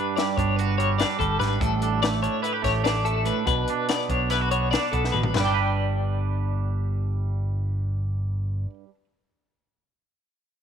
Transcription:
0.00 1.38 G2 medium
0.00 0.18 G3 medium
0.00 0.39 D4 soft
0.00 0.16 B4 medium
0.16 0.78 G3 medium
0.16 0.37 D5 medium
0.16 snare medium
0.16 closed hi-hat medium
0.37 1.01 G1 medium
0.37 1.00 D4 medium
0.37 0.56 C#5 medium
0.37 kick medium
0.37 closed hi-hat medium
0.56 1.60 F#4 soft
0.56 0.78 B4 medium
0.56 closed hi-hat medium
0.78 1.19 G3 medium
0.78 0.98 C#5 medium
0.78 closed hi-hat medium
0.99 1.82 D4 medium
0.99 1.18 D5 medium
0.99 snare medium
0.99 closed hi-hat medium
1.19 1.36 G1 medium
1.19 2.02 G3 medium
1.19 1.39 A4 medium
1.19 kick medium
1.19 closed hi-hat soft
1.39 1.57 G#1 medium
1.39 1.60 G2 medium
1.39 1.60 B4 medium
1.39 snare soft
1.39 closed hi-hat soft
1.60 2.25 A1 medium
1.60 3.24 A2 medium
1.60 2.02 A4 medium
1.60 kick medium
1.60 closed hi-hat medium
1.82 2.22 D4 medium
1.82 closed hi-hat soft
2.03 2.61 A3 medium
2.03 2.22 D5 medium
2.03 snare medium
2.03 closed hi-hat medium
2.23 2.83 D4 medium
2.23 2.42 C#5 medium
2.23 closed hi-hat medium
2.42 2.53 E4 soft
2.42 2.64 B4 medium
2.42 closed hi-hat medium
2.53 3.47 G4 soft
2.62 3.28 A1 medium
2.62 3.03 A3 medium
2.62 2.84 C#5 medium
2.62 kick medium
2.62 snare soft
2.62 closed hi-hat medium
2.84 3.69 D4 medium
2.84 3.06 D5 medium
2.84 snare medium
2.84 closed hi-hat medium
3.04 3.45 A3 medium
3.04 3.27 A4 medium
3.04 closed hi-hat soft
3.25 3.45 A2 medium
3.25 3.46 B4 medium
3.25 closed hi-hat medium
3.46 3.63 B1 medium
3.46 5.13 B2 medium
3.46 3.89 B4 medium
3.46 kick medium
3.46 closed hi-hat medium
3.68 4.10 D4 soft
3.68 closed hi-hat medium
3.89 4.50 B3 soft
3.89 4.10 D5 medium
3.89 snare medium
3.89 closed hi-hat medium
4.09 4.74 B1 medium
4.09 4.72 D4 medium
4.09 4.31 C#5 medium
4.09 kick medium
4.09 closed hi-hat soft
4.30 4.41 E4 soft
4.30 4.51 B4 medium
4.30 snare soft
4.30 closed hi-hat medium
4.41 5.35 F#4 soft
4.51 4.92 B3 medium
4.51 4.71 C#5 medium
4.51 closed hi-hat medium
4.71 5.33 D4 medium
4.71 4.93 D5 medium
4.71 snare medium
4.71 closed hi-hat medium
4.92 5.09 B1 medium
4.92 5.33 B3 soft
4.92 5.14 A4 medium
4.92 kick medium
4.92 closed hi-hat medium
5.04 snare soft
5.12 5.31 A1 medium
5.12 5.33 B2 medium
5.12 5.34 B4 medium
5.12 mid tom medium
5.23 floor tom medium
5.34 8.65 G1 medium
5.34 8.84 G2 medium
5.34 5.44 B4 medium
5.34 snare medium
5.34 floor tom medium
5.34 crash medium
5.39 8.89 G3 medium
5.39 8.70 D5 medium
5.44 8.94 D4 medium
5.44 8.74 G5 medium
5.54 9.04 B4 medium

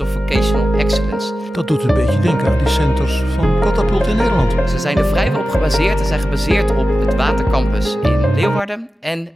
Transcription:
0.00 0.31 G1 loud
0.00 0.31 G3 medium
0.00 0.32 G4 medium
0.00 0.31 A#4 medium
0.00 0.33 C5 medium
0.00 0.33 D5 medium
0.33 1.09 G#1 loud
0.33 1.85 G#3 medium
0.33 1.86 G#4 medium
0.33 0.53 G#4 loud
0.33 1.86 A#4 medium
0.33 1.87 C5 medium
0.54 0.72 A#4 medium
0.74 0.91 G#4 medium
0.93 1.11 C5 medium
1.12 1.67 A#4 medium
1.70 1.88 G#4 medium
1.87 2.10 C2 loud
1.87 3.39 C3 medium
1.87 6.47 C3 medium
1.87 3.40 G3 medium
1.87 3.41 G3 medium
1.87 3.41 D#4 medium
1.87 3.40 D#4 medium
1.87 3.41 C5 medium
1.87 2.07 D5 loud
2.08 2.27 G2 loud
2.08 2.26 C5 medium
2.28 2.45 A#4 medium
2.47 3.39 C2 loud
2.47 2.65 C5 medium
2.66 3.39 A#4 medium
3.41 4.12 F1 loud
3.41 4.93 F3 medium
3.41 4.95 G#3 medium
3.41 4.93 F4 medium
3.41 4.95 F4 medium
3.41 3.61 G#4 loud
3.41 4.94 G#4 medium
3.45 4.95 C5 medium
3.62 3.80 A#4 medium
3.81 3.99 G#4 medium
4.01 4.18 C5 medium
4.10 4.38 G#1 loud
4.20 4.56 A#4 medium
4.39 4.76 F1 loud
4.58 4.95 C5 medium
4.95 5.27 G1 loud
4.95 6.47 G3 medium
4.95 6.49 G3 medium
4.95 6.49 D4 medium
4.95 6.47 G4 medium
4.95 6.48 C5 medium
4.95 5.15 D5 loud
4.99 6.49 D5 medium
5.16 5.34 C5 medium
5.26 5.35 D3 loud
5.36 5.53 A#4 medium
5.54 6.47 G1 loud
5.54 5.72 C5 medium
5.74 6.47 A#4 medium
6.49 7.43 G#1 loud
6.49 8.03 A#2 medium
6.49 8.00 G#3 medium
6.49 8.03 G#3 medium
6.49 8.03 C4 medium
6.49 8.01 G#4 medium
6.49 6.68 G#4 loud
6.49 8.02 A#4 medium
6.53 8.02 C5 medium
6.70 6.88 A#4 medium
6.89 7.07 G#4 medium
7.08 7.26 C5 medium
7.28 7.82 A#4 medium
7.47 7.84 G#1 loud
7.85 8.03 G#4 medium
8.03 8.25 C2 loud
8.03 8.60 C3 medium
8.03 8.60 G3 medium
8.03 8.60 D#4 medium
8.03 8.22 D5 loud
8.07 8.60 C5 medium
8.24 8.42 G2 loud
8.24 8.41 C5 medium
8.43 8.60 A#4 medium

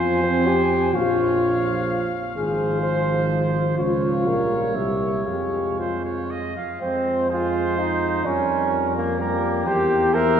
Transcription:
0.00 0.96 F2 medium
0.00 2.04 F3 medium
0.00 0.22 F4 medium
0.00 0.94 C5 medium
0.00 0.96 G#5 medium
0.24 0.49 C4 medium
0.47 0.96 G4 loud
0.95 2.08 A#1 medium
0.95 2.08 F4 medium
0.95 2.06 C#5 medium
0.95 3.51 F5 medium
2.35 3.74 G#1 medium
2.35 4.28 F3 medium
2.35 2.80 G#4 medium
2.35 3.75 C5 medium
2.83 3.30 C5 medium
3.78 4.28 C#2 soft
3.78 4.29 F4 medium
3.78 5.75 C#5 medium
3.78 4.77 F5 medium
4.26 4.77 A#1 soft
4.26 4.78 G3 soft
4.26 4.76 A#4 medium
4.75 5.26 C2 soft
4.75 5.27 A#3 soft
4.75 5.26 G4 medium
4.75 5.28 E5 soft
5.27 6.53 F2 soft
5.27 6.53 G#3 soft
5.27 5.81 G4 medium
5.27 6.56 F5 soft
5.79 6.30 F4 soft
5.79 6.03 C5 soft
6.05 6.32 C#5 soft
6.31 6.56 D#5 medium
6.57 6.81 F5 soft
6.81 8.21 F2 soft
6.81 7.27 G#3 medium
6.81 7.27 C4 medium
6.81 7.32 C5 medium
6.81 7.27 C5 soft
7.30 8.24 G#3 medium
7.30 7.80 F4 medium
7.30 7.77 G#4 medium
7.30 8.27 C5 medium
7.77 8.27 D#4 medium
7.77 8.24 C5 medium
8.25 9.64 F2 medium
8.25 9.18 G3 medium
8.25 8.95 C#4 medium
8.25 9.20 A#4 soft
8.25 8.71 C#5 medium
8.72 9.18 A#4 medium
8.96 9.19 A#3 medium
9.19 9.69 G3 medium
9.19 9.66 A#3 medium
9.19 10.12 G4 medium
9.19 9.68 A#4 medium
9.67 10.39 E2 medium
9.67 10.14 A#3 medium
9.67 10.16 G4 medium
9.67 10.13 C5 medium
10.14 10.39 A#3 medium
10.14 10.39 A#4 medium
10.14 10.39 C5 medium
10.14 10.39 E5 medium

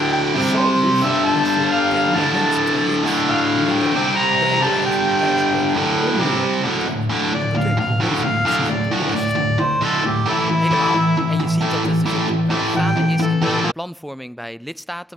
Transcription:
0.00 0.34 D2 medium
0.00 0.35 A2 medium
0.00 0.36 D3 loud
0.12 0.60 G5 loud
0.34 1.01 C3 medium
0.34 1.02 G3 loud
0.34 1.03 C4 medium
0.59 1.05 C5 medium
1.01 2.13 G2 medium
1.01 2.15 D3 loud
1.01 2.15 G3 loud
1.01 1.27 E5 loud
1.26 1.73 A5 loud
1.71 2.18 F5 loud
2.13 3.02 D2 loud
2.13 3.04 A2 medium
2.13 2.84 A5 loud
2.17 3.05 D3 medium
3.04 3.92 D2 medium
3.04 3.94 A2 medium
3.04 3.95 D3 loud
3.29 3.75 F5 medium
3.73 4.18 G5 loud
3.93 4.60 C3 medium
3.93 4.61 G3 medium
3.93 4.62 C4 loud
4.17 4.65 A#5 loud
4.60 5.73 G2 medium
4.60 5.74 D3 medium
4.60 5.75 G3 loud
4.60 4.85 A5 loud
4.86 6.17 G5 loud
5.74 6.19 D2 medium
5.74 6.19 A2 loud
5.74 6.20 D3 loud
6.19 6.63 C3 medium
6.19 6.64 G3 medium
6.19 6.65 C4 loud
6.64 6.86 D2 medium
6.64 6.86 A2 medium
6.64 6.87 D3 medium
6.88 7.08 D2 medium
6.88 7.08 A2 medium
7.09 7.31 D2 medium
7.09 7.31 A2 medium
7.09 7.32 D3 loud
7.32 7.53 D2 medium
7.32 7.53 A2 medium
7.32 7.59 D5 loud
7.56 7.76 D2 medium
7.56 7.76 A2 medium
7.56 7.79 F5 medium
7.78 7.99 D2 medium
7.78 7.99 A2 medium
7.78 8.01 F5 medium
8.00 8.22 D2 medium
8.00 8.22 A2 medium
8.00 8.23 D3 loud
8.00 8.26 G5 medium
8.23 8.43 D2 medium
8.23 8.44 A2 medium
8.23 8.46 F5 loud
8.45 8.67 D2 medium
8.45 8.67 A2 medium
8.45 8.67 D3 medium
8.45 8.71 F5 medium
8.68 8.89 D2 medium
8.68 8.89 A2 medium
8.68 8.91 D5 medium
8.91 9.12 D2 medium
8.91 9.13 A2 loud
8.91 9.13 D3 medium
9.13 9.34 D2 medium
9.13 9.34 A2 medium
9.13 9.63 D5 loud
9.35 9.56 D2 medium
9.35 9.56 A2 medium
9.59 9.79 D2 medium
9.59 9.79 A2 medium
9.59 9.82 C5 medium
9.81 10.03 D2 medium
9.81 10.03 A2 medium
9.81 10.03 D3 loud
9.81 10.08 A4 loud
10.04 10.24 D2 medium
10.04 10.24 A2 medium
10.04 10.27 G4 loud
10.26 10.47 A2 medium
10.26 10.48 E3 medium
10.26 10.48 A3 medium
10.26 11.59 E4 loud
10.49 10.69 A2 medium
10.49 10.69 E3 medium
10.71 10.92 A2 medium
10.71 10.93 E3 loud
10.71 10.93 A3 loud
10.94 11.15 A2 medium
10.94 11.15 E3 medium
11.17 11.37 A2 medium
11.17 11.37 E3 medium
11.40 11.60 A2 medium
11.40 11.60 E3 medium
11.61 11.82 A2 medium
11.61 11.83 E3 medium
11.61 11.83 A3 medium
11.84 12.04 A2 medium
11.84 12.04 E3 medium
12.05 12.27 A2 medium
12.05 12.27 E3 medium
12.05 12.28 A3 medium
12.28 12.49 A2 medium
12.28 12.49 E3 medium
12.50 12.72 A2 medium
12.50 12.72 E3 loud
12.50 12.73 A3 loud
12.74 12.94 A2 medium
12.74 12.95 E3 medium
12.74 13.19 G5 loud
12.96 13.16 A2 medium
12.96 13.17 E3 medium
13.19 13.39 A2 medium
13.19 13.40 E3 medium
13.19 13.43 A4 medium
13.42 13.63 A2 medium
13.42 13.63 E3 medium
13.42 13.63 A3 loud
13.42 13.65 A4 medium
13.64 13.72 A#2 medium
13.64 13.72 F3 medium
13.64 13.72 A#3 medium
13.64 13.72 G4 medium

